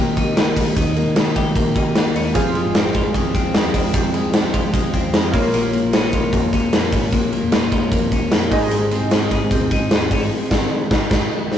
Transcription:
Already playing: picked electric bass A#1, clean electric guitar D#3 A#3 D#4 G4, synth keys D#4 G4 A#4 D#5
0.17 picked electric bass C2, clean electric guitar D#4, kick, ride
0.37 picked electric bass C#2, clean electric guitar A#3, snare, ride
0.57 picked electric bass C#2, clean electric guitar D#4, kick, open hi-hat, ride
0.77 picked electric bass D#2, clean electric guitar D#3, kick, hi-hat pedal, ride
0.96 clean electric guitar A#3, ride
1.06 picked electric bass C2
1.16 clean electric guitar C#4, snare, ride
1.26 clean electric guitar D#4
1.36 clean electric guitar G4, kick, ride
1.56 picked electric bass A#1, clean electric guitar A#3, kick, ride
1.76 clean electric guitar D#4, kick, ride
1.95 picked electric bass C#2, clean electric guitar A#3, snare, ride
2.16 picked electric bass D#2, clean electric guitar C#4, open hi-hat, ride
2.25 clean electric guitar D#4
2.34 picked electric bass F1, clean electric guitar F2, synth keys F4 G#4 C5 F5, kick, hi-hat pedal, ride
2.55 clean electric guitar G#3, ride
2.66 picked electric bass G#1
2.75 clean electric guitar C4, snare, ride
2.95 clean electric guitar F4, kick, ride
3.14 picked electric bass C2, clean electric guitar G#3, kick, ride
3.35 picked electric bass D#2, clean electric guitar C4, kick, ride
3.54 clean electric guitar G#3, snare, ride
3.74 clean electric guitar C4, kick, open hi-hat, ride
3.94 picked electric bass F2, clean electric guitar F2, kick, hi-hat pedal, ride
4.14 clean electric guitar G#3, ride
4.24 picked electric bass C#2
4.33 clean electric guitar C4, snare, ride
4.54 clean electric guitar F4, kick, ride
4.74 picked electric bass C2, clean electric guitar G#3, kick, ride
4.93 picked electric bass D#2, clean electric guitar C4, kick, ride
5.13 picked electric bass F2, clean electric guitar G#3, snare, ride
5.32 clean electric guitar A#2, synth keys F4 A#4 C#5 F5, kick, open hi-hat, ride
5.53 clean electric guitar A#2, hi-hat pedal, ride
5.73 clean electric guitar A#3, ride
5.83 picked electric bass A#1
5.93 clean electric guitar C#4, snare, ride
6.13 clean electric guitar F4, kick, ride
6.33 picked electric bass F2, clean electric guitar A#3, kick, ride
6.53 picked electric bass D#2, clean electric guitar C#4, kick, ride
6.73 picked electric bass F2, clean electric guitar A#3, snare, ride
6.92 picked electric bass G#1, clean electric guitar C#4, kick, open hi-hat, ride
7.12 picked electric bass A#1, clean electric guitar A#2, kick, hi-hat pedal, ride
7.32 clean electric guitar A#3, ride
7.43 picked electric bass F1
7.52 clean electric guitar C#4, snare, ride
7.72 clean electric guitar F4, kick, ride
7.92 picked electric bass F2, clean electric guitar A#3, kick, ride
8.12 picked electric bass D#2, clean electric guitar C#4, kick, ride
8.32 picked electric bass F2, clean electric guitar A#3, snare, ride
8.51 picked electric bass G#1, clean electric guitar G#2, synth keys D#4 G#4 C5 D#5, kick, open hi-hat, ride
8.71 clean electric guitar G#2, hi-hat pedal, ride
8.91 clean electric guitar C4, ride
9.01 picked electric bass C2
9.11 clean electric guitar D#4, snare, ride
9.31 clean electric guitar G#4, kick, ride
9.51 picked electric bass D#2, clean electric guitar C4, kick, ride
9.71 clean electric guitar D#4, kick, ride
9.91 picked electric bass D#2, clean electric guitar C4, snare, ride
10.11 picked electric bass G1, clean electric guitar C#4, kick, open hi-hat, ride
10.22 clean electric guitar D#4
10.51 picked electric bass G#1, kick, snare, crash
10.91 picked electric bass G#1, kick, snare
11.11 picked electric bass G#1, kick, snare, crash
11.52 snare

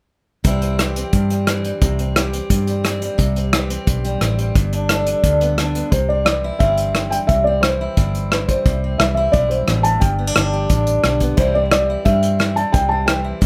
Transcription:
0.44 fingered electric bass C2, steel-string acoustic guitar C3 E3 G3 C4 E4, kick, closed hi-hat
0.62 steel-string acoustic guitar C4, closed hi-hat
0.79 steel-string acoustic guitar E3 G4, cross-stick, closed hi-hat
0.96 steel-string acoustic guitar C4, closed hi-hat
1.13 fingered electric bass G2, steel-string acoustic guitar G2, kick, closed hi-hat
1.30 steel-string acoustic guitar G3, closed hi-hat
1.47 steel-string acoustic guitar E3 C4, cross-stick, closed hi-hat
1.65 steel-string acoustic guitar G3, closed hi-hat
1.82 fingered electric bass C2, steel-string acoustic guitar C3, kick, closed hi-hat
1.99 steel-string acoustic guitar C4, closed hi-hat
2.16 steel-string acoustic guitar E3 G4, cross-stick, closed hi-hat
2.33 steel-string acoustic guitar C4, closed hi-hat
2.50 steel-string acoustic guitar G2, fingered electric bass G2, kick, closed hi-hat
2.67 steel-string acoustic guitar G3, closed hi-hat
2.84 steel-string acoustic guitar E3 C4, cross-stick, closed hi-hat
3.02 steel-string acoustic guitar G3, closed hi-hat
3.18 fingered electric bass C2, steel-string acoustic guitar C3, kick, closed hi-hat
3.36 steel-string acoustic guitar C4, closed hi-hat
3.53 steel-string acoustic guitar E3 G4, cross-stick, closed hi-hat
3.70 steel-string acoustic guitar C4, closed hi-hat
3.87 fingered electric bass B1, steel-string acoustic guitar G2, kick, closed hi-hat
4.05 steel-string acoustic guitar G3, closed hi-hat
4.21 fingered electric bass A1, steel-string acoustic guitar E3 C4, cross-stick, closed hi-hat
4.39 steel-string acoustic guitar G3, closed hi-hat
4.55 fingered electric bass G1, steel-string acoustic guitar G2, kick, closed hi-hat
4.73 steel-string acoustic guitar D4, closed hi-hat
4.89 steel-string acoustic guitar D3 A4, cross-stick, closed hi-hat
5.07 steel-string acoustic guitar D4, closed hi-hat
5.24 fingered electric bass D2, steel-string acoustic guitar G2, kick, closed hi-hat
5.41 steel-string acoustic guitar B3, closed hi-hat
5.58 steel-string acoustic guitar D3 D4, cross-stick, closed hi-hat
5.75 steel-string acoustic guitar B3, closed hi-hat
5.91 fingered electric bass C2, steel-string acoustic guitar C3, felt piano C5, kick, closed hi-hat
6.09 steel-string acoustic guitar C4, felt piano D5
6.25 steel-string acoustic guitar E3, felt piano D5, cross-stick, closed hi-hat
6.44 steel-string acoustic guitar E4
6.59 fingered electric bass G1, steel-string acoustic guitar G2 C4, felt piano E5, kick, closed hi-hat
6.78 closed hi-hat
6.95 steel-string acoustic guitar E3, cross-stick, closed hi-hat
7.10 steel-string acoustic guitar G3, felt piano G5, closed hi-hat
7.27 fingered electric bass C2, steel-string acoustic guitar C3, felt piano E5, kick, closed hi-hat
7.44 steel-string acoustic guitar C4, felt piano D5
7.61 steel-string acoustic guitar E3, felt piano C5, cross-stick, closed hi-hat
7.81 steel-string acoustic guitar E4
7.97 fingered electric bass G1, steel-string acoustic guitar G2 C4, kick, closed hi-hat
8.15 closed hi-hat
8.32 steel-string acoustic guitar E3, felt piano B4, cross-stick, closed hi-hat
8.48 steel-string acoustic guitar G3, felt piano C5, kick, closed hi-hat
8.66 fingered electric bass C2, steel-string acoustic guitar C3, kick, closed hi-hat
8.84 steel-string acoustic guitar C4
8.98 fingered electric bass C2, steel-string acoustic guitar E3, felt piano E5, cross-stick, closed hi-hat
9.14 steel-string acoustic guitar E4, felt piano E5
9.32 fingered electric bass B1, steel-string acoustic guitar G2 C4, felt piano D5, kick, closed hi-hat
9.49 felt piano C5, closed hi-hat
9.67 fingered electric bass A1, steel-string acoustic guitar B2, cross-stick, closed hi-hat
9.83 steel-string acoustic guitar A2, felt piano A5, closed hi-hat
10.00 fingered electric bass G1, steel-string acoustic guitar G2, felt piano G5, kick, closed hi-hat
10.19 steel-string acoustic guitar B3
10.27 steel-string acoustic guitar D4
10.36 fingered electric bass G1, steel-string acoustic guitar D3, cross-stick, closed hi-hat
10.53 steel-string acoustic guitar G4
10.70 fingered electric bass A1, steel-string acoustic guitar G2 D4, kick, closed hi-hat
10.87 closed hi-hat
11.04 fingered electric bass B1, steel-string acoustic guitar D3, cross-stick, closed hi-hat
11.20 steel-string acoustic guitar B3, kick, closed hi-hat
11.37 fingered electric bass C2, steel-string acoustic guitar C3 E3 G3 C4 E4, felt piano C5, kick, closed hi-hat
11.54 steel-string acoustic guitar C4, felt piano D5
11.71 steel-string acoustic guitar E3, felt piano D5, cross-stick, closed hi-hat
11.90 steel-string acoustic guitar E4
12.05 steel-string acoustic guitar G2 C4, fingered electric bass G2, felt piano E5, kick, closed hi-hat
12.23 closed hi-hat
12.39 steel-string acoustic guitar E3, cross-stick, closed hi-hat
12.56 steel-string acoustic guitar G3, felt piano A5, closed hi-hat
12.72 fingered electric bass C2, steel-string acoustic guitar C3, felt piano G5, kick, closed hi-hat
12.89 steel-string acoustic guitar C4, felt piano A5
13.06 steel-string acoustic guitar E3, felt piano G5, cross-stick, closed hi-hat
13.24 steel-string acoustic guitar E4
13.41 steel-string acoustic guitar G2 C4, fingered electric bass G2, kick, closed hi-hat

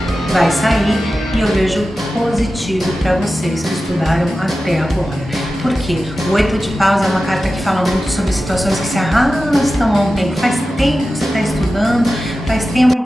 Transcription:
Already playing: overdriven electric guitar F2 C3 F3 A3 C4, string machine A3 C4 F4 A4
0.08 picked electric bass F1, honky-tonk piano F4 A4 C5, lead electric guitar D#5, kick, closed hi-hat, cowbell
0.28 picked electric bass F1, honky-tonk piano F4 A4 D#5, snare, closed hi-hat, tambourine, cowbell
0.49 picked electric bass D2, overdriven electric guitar F2 C3 F3 A3 C4, honky-tonk piano F4 A4 C5, lead electric guitar F5, closed hi-hat
0.70 picked electric bass D#2, overdriven electric guitar D#3 G3 A#3 D#4, string machine A#3 D#4 G4 A#4, honky-tonk piano G4 A#4 D#5, lead electric guitar G5, kick, closed hi-hat, cowbell
0.91 picked electric bass D#2, honky-tonk piano G4 A#4 C5, closed hi-hat, cowbell
1.11 picked electric bass C2, honky-tonk piano G4 A#4 D#5, kick, cowbell
1.32 overdriven electric guitar D#3 G3 A#3 D#4, honky-tonk piano G4 A#4 D#5, kick
1.45 snare
1.54 picked electric bass F1, overdriven electric guitar F2 C3, kick, closed hi-hat
1.75 picked electric bass F1, overdriven electric guitar F2 C3, closed hi-hat
1.96 picked electric bass A1, overdriven electric guitar F2 D3, snare, closed hi-hat, tambourine
2.17 picked electric bass A1, overdriven electric guitar F2 D3, closed hi-hat
2.38 picked electric bass F1, overdriven electric guitar F2 C3, kick, closed hi-hat
2.59 picked electric bass A1, overdriven electric guitar F2 C3, closed hi-hat
2.79 picked electric bass F1, overdriven electric guitar F2 D3, snare, closed hi-hat, tambourine
3.01 picked electric bass D#2, overdriven electric guitar D#3 A#3, kick, closed hi-hat
3.22 picked electric bass D#2, overdriven electric guitar D#3 A#3, closed hi-hat
3.42 picked electric bass D#2, overdriven electric guitar D#3 A#3, closed hi-hat
3.63 picked electric bass G2, overdriven electric guitar D#3 C4, snare, closed hi-hat, tambourine
3.84 picked electric bass G2, overdriven electric guitar D#3 C4, closed hi-hat
4.05 picked electric bass D#2, overdriven electric guitar D#3 A#3, kick, closed hi-hat
4.27 picked electric bass G2, overdriven electric guitar D#3 A#3, closed hi-hat
4.48 picked electric bass D#2, overdriven electric guitar D#3 C4, snare, closed hi-hat, tambourine
4.69 picked electric bass D#2, overdriven electric guitar D#3 C4, closed hi-hat
4.90 picked electric bass F1, overdriven electric guitar F2 C3, kick, closed hi-hat
5.12 picked electric bass F1, overdriven electric guitar F2 C3, closed hi-hat
5.32 picked electric bass A1, overdriven electric guitar F2 D3, snare, closed hi-hat, tambourine
5.53 picked electric bass A1, overdriven electric guitar F2 D3, closed hi-hat
5.75 picked electric bass F1, overdriven electric guitar F2 C3, kick, closed hi-hat
5.95 picked electric bass A1, overdriven electric guitar F2 C3, closed hi-hat
6.16 picked electric bass F1, overdriven electric guitar F2 D3, snare, closed hi-hat, tambourine
6.38 picked electric bass F1, overdriven electric guitar D3 A3, kick, closed hi-hat
6.58 picked electric bass F1, overdriven electric guitar D3 A3, closed hi-hat
6.79 picked electric bass F1, overdriven electric guitar D3 A3, closed hi-hat
7.01 picked electric bass G1, overdriven electric guitar D3 B3, snare, closed hi-hat, tambourine
7.21 picked electric bass G1, overdriven electric guitar D3 B3, closed hi-hat
7.33 snare
7.43 picked electric bass F1, overdriven electric guitar D3 A3, kick, closed hi-hat
7.64 picked electric bass G1, overdriven electric guitar D3 A3, closed hi-hat
7.85 picked electric bass F1, overdriven electric guitar D3 B3, snare, closed hi-hat, tambourine
8.06 picked electric bass F1, overdriven electric guitar D3 B3, kick, closed hi-hat
8.26 picked electric bass F1, overdriven electric guitar F2 C3, string machine A3 C4 F4 A4, kick, closed hi-hat
8.48 picked electric bass F1, overdriven electric guitar F2 C3, closed hi-hat
8.69 picked electric bass A1, overdriven electric guitar F2 D3, snare, closed hi-hat, tambourine
8.90 picked electric bass A1, overdriven electric guitar F2 D3, closed hi-hat
9.11 picked electric bass F1, overdriven electric guitar F2 C3, kick, closed hi-hat
9.33 picked electric bass A1, overdriven electric guitar F2 C3, closed hi-hat
9.53 picked electric bass F1, overdriven electric guitar F2 D3, snare, closed hi-hat, tambourine
9.73 picked electric bass D#2, overdriven electric guitar D#3 A#3, string machine B3 E4 G#4 B4, kick, closed hi-hat
9.88 string machine A#3 D#4 G4 A#4
9.94 picked electric bass D#2, overdriven electric guitar D#3 A#3, closed hi-hat
10.16 picked electric bass D#2, overdriven electric guitar D#3 A#3, closed hi-hat
10.37 picked electric bass G2, overdriven electric guitar D#3 C4, snare, closed hi-hat, tambourine
10.58 picked electric bass G2, overdriven electric guitar D#3 C4, closed hi-hat
10.78 picked electric bass D#2, overdriven electric guitar D#3 A#3, kick, closed hi-hat
10.99 picked electric bass G2, overdriven electric guitar D#3 A#3, closed hi-hat
11.21 picked electric bass D#2, overdriven electric guitar D#3 C4, snare, closed hi-hat, tambourine
11.41 picked electric bass D#2, overdriven electric guitar D#3 C4, closed hi-hat
11.63 picked electric bass F1, overdriven electric guitar F2 C3, string machine A3 C4 F4 A4, kick, closed hi-hat
11.82 picked electric bass F1, overdriven electric guitar F2 C3, closed hi-hat
12.04 picked electric bass A1, overdriven electric guitar F2 D3, snare, closed hi-hat, tambourine
12.24 picked electric bass A1, overdriven electric guitar F2 D3, closed hi-hat
12.47 picked electric bass F1, overdriven electric guitar F2 C3, kick, closed hi-hat
12.65 picked electric bass A1, overdriven electric guitar F2 C3, closed hi-hat
12.88 picked electric bass F1, overdriven electric guitar F2 D3, closed hi-hat, tambourine

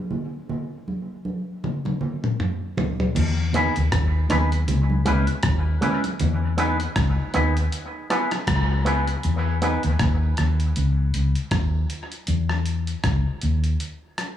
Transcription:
0.11 low conga
0.49 low conga
0.88 high conga
1.25 high conga
1.64 high tom, low conga
1.85 high tom, high conga
2.01 low conga
2.24 mid tom
2.40 mid tom, high conga
2.77 floor tom, high conga, low conga
3.00 floor tom, high conga
3.15 fingered electric bass E2, closed hi-hat, crash, low conga
3.53 clean electric guitar B3 D#4 G#4 B4, closed hi-hat, low conga
3.76 fingered electric bass D#2, closed hi-hat
3.92 fingered electric bass D#2, kick, cross-stick, closed hi-hat
4.29 fingered electric bass D#2, clean electric guitar B3 D#4 G#4 B4, cross-stick, closed hi-hat, high conga
4.52 closed hi-hat
4.68 fingered electric bass C#2, closed hi-hat, low conga
4.90 high conga
5.05 fingered electric bass C#2, clean electric guitar G#3 C#4 E4 B4, closed hi-hat, low conga
5.27 closed hi-hat
5.43 fingered electric bass D#2, kick, cross-stick, closed hi-hat
5.81 clean electric guitar G#3 C#4 E4 B4, closed hi-hat, low conga
6.04 closed hi-hat, high conga
6.19 fingered electric bass E2, closed hi-hat, low conga
6.57 clean electric guitar B3 D#4 G#4 B4, closed hi-hat
6.80 closed hi-hat
6.96 fingered electric bass C#2, kick, cross-stick, closed hi-hat
7.34 fingered electric bass D#2, clean electric guitar B3 D#4 G#4 B4, closed hi-hat
7.57 closed hi-hat
7.72 closed hi-hat
8.10 clean electric guitar B3 E4 G#4 B4, cross-stick, closed hi-hat
8.31 cross-stick, closed hi-hat
8.47 fingered electric bass C#2, kick, cross-stick, closed hi-hat
8.85 clean electric guitar B3 E4 G#4 B4, closed hi-hat
9.08 closed hi-hat
9.23 fingered electric bass E2, closed hi-hat
9.62 clean electric guitar B3 D#4 G#4 B4, closed hi-hat
9.83 fingered electric bass D#2, closed hi-hat
9.99 fingered electric bass D#2, kick, cross-stick, closed hi-hat
10.37 fingered electric bass D#2, cross-stick, closed hi-hat
10.60 closed hi-hat
10.76 fingered electric bass C#2, closed hi-hat
11.14 fingered electric bass C#2, closed hi-hat
11.35 closed hi-hat
11.51 fingered electric bass D#2, kick, cross-stick, closed hi-hat
11.90 closed hi-hat
12.12 closed hi-hat
12.27 fingered electric bass E2, closed hi-hat
12.49 cross-stick
12.66 closed hi-hat
12.87 closed hi-hat
13.04 fingered electric bass C#2, kick, cross-stick, closed hi-hat
13.42 fingered electric bass D#2, closed hi-hat
13.64 closed hi-hat
13.80 closed hi-hat
14.18 cross-stick, closed hi-hat

